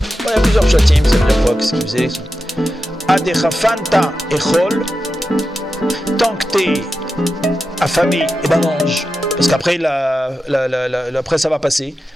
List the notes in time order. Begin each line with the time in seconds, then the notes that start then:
0.02 snare
0.11 closed hi-hat
0.19 snare, closed hi-hat
0.28 closed hi-hat
0.36 G1 A3 F4 G4 B4, snare, closed hi-hat
0.44 snare, closed hi-hat
0.53 closed hi-hat
0.61 G1 A3 F4 G4 B4, snare, closed hi-hat
0.71 snare, closed hi-hat
0.79 D2, snare, closed hi-hat
0.88 closed hi-hat
0.96 F1, kick, closed hi-hat
1.04 A3 F4 G4 B4, snare, closed hi-hat
1.13 snare, closed hi-hat
1.21 A3 F4 G4 B4, kick
1.29 A3 D4 E4 C5, snare, closed hi-hat
1.39 snare
1.47 E3 C4 D4 A4 B4, closed hi-hat
1.64 closed hi-hat
1.72 E3 B3 C4 D4 A4
1.81 closed hi-hat
1.97 E3 B3 C4 D4 A4, closed hi-hat
2.15 closed hi-hat
2.32 closed hi-hat
2.41 closed hi-hat
2.49 closed hi-hat
2.57 E3 B3 C4 D4 A4
2.66 closed hi-hat
2.83 closed hi-hat
3.00 closed hi-hat
3.08 E3 B3 C4 D4 A4
3.18 closed hi-hat
3.34 E3 B3 C4 D4 A4, closed hi-hat
3.52 closed hi-hat
3.69 closed hi-hat
3.77 closed hi-hat
3.86 closed hi-hat
3.93 E3 B3 C4 D4 A4
4.03 closed hi-hat
4.19 G3 C4, closed hi-hat
4.37 closed hi-hat
4.45 G3 B3 C4 D4 A4
4.54 closed hi-hat
4.70 G3 B3 C4 D4 A4, closed hi-hat
4.88 closed hi-hat
5.05 closed hi-hat
5.14 closed hi-hat
5.22 closed hi-hat
5.30 G3 B3 C4 D4 A4
5.39 closed hi-hat
5.56 closed hi-hat
5.73 closed hi-hat
5.81 G3 B3 C4 D4 A4
5.90 closed hi-hat
6.06 G3 B3 C4 D4 A4, closed hi-hat
6.24 closed hi-hat
6.41 closed hi-hat
6.50 closed hi-hat
6.58 closed hi-hat
6.66 G3 B3 C4 D4 A4
6.75 closed hi-hat
6.92 F3 D4 G#4 C5, closed hi-hat
7.09 closed hi-hat
7.18 F3 C4 D4 G#4
7.27 closed hi-hat
7.43 F3 C4 D4 G#4 E5, closed hi-hat
7.61 closed hi-hat
7.78 closed hi-hat
7.86 closed hi-hat
7.95 closed hi-hat
8.02 F3 C4 D4 G#4 D5
8.12 closed hi-hat
8.21 E5
8.29 closed hi-hat
8.46 closed hi-hat
8.54 F3 C4 D4 G#4
8.63 closed hi-hat
8.79 F3 C4 D4 G#4 D5, closed hi-hat
8.97 closed hi-hat
9.14 closed hi-hat
9.23 G#4, closed hi-hat
9.31 G#4, closed hi-hat
9.39 F3 C4 D4 G#4
9.48 G3 F4 A4 B4, closed hi-hat